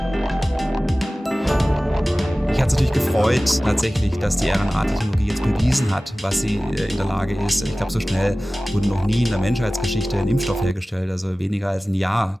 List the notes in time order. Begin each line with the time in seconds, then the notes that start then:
0.01 F1
0.13 G#3 C4 D#4 G4
0.30 F1, cross-stick
0.42 kick, closed hi-hat
0.59 D#1 G#3 C4 D#4 G4, closed hi-hat
0.89 kick, closed hi-hat
1.01 snare, closed hi-hat
1.31 G#3 C4 D#4 G4
1.47 closed hi-hat
1.60 F1, kick, closed hi-hat
2.06 F2, closed hi-hat
2.19 snare, closed hi-hat
2.36 F1
2.49 G#3 C4 D#4 G4
2.65 F1, kick
2.78 kick, closed hi-hat
2.95 F2 G#3 C4 D#4 G4, closed hi-hat
3.07 cross-stick
3.24 closed hi-hat
3.37 C2, snare, closed hi-hat
3.66 G#3 C4 D#4 G4
3.83 closed hi-hat
3.96 kick, closed hi-hat
4.12 F2
4.25 F1
4.42 closed hi-hat
4.55 F1, snare, closed hi-hat
4.71 F1, closed hi-hat
4.84 G#3 C4 D#4 G4
5.00 cross-stick, closed hi-hat
5.13 kick
5.30 G#1 G#3 C4 D#4 G4, snare, closed hi-hat
5.43 G#3 C4 D#4 G4
5.59 D#1, kick, closed hi-hat
5.72 G#3 C4 D#4 G#4, snare, closed hi-hat
5.89 closed hi-hat
6.18 closed hi-hat
6.31 F1 G#3 C4 D#4 F4 G4, closed hi-hat
6.48 closed hi-hat
6.63 C5
6.77 closed hi-hat
6.90 closed hi-hat
7.49 closed hi-hat
7.65 closed hi-hat
7.97 G5
8.08 closed hi-hat
8.54 closed hi-hat
8.66 closed hi-hat
8.83 closed hi-hat
9.13 closed hi-hat
9.25 closed hi-hat
9.84 closed hi-hat
10.01 closed hi-hat
10.43 closed hi-hat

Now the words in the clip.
Mich hat es natürlich gefreut, tatsächlich, dass die RNA-Technologie jetzt bewiesen hat, was sie äh, in der Lage ist. Ich glaube, so schnell wurde noch nie in der Menschheitsgeschichte ein Impfstoff hergestellt, also weniger als ein Jahr.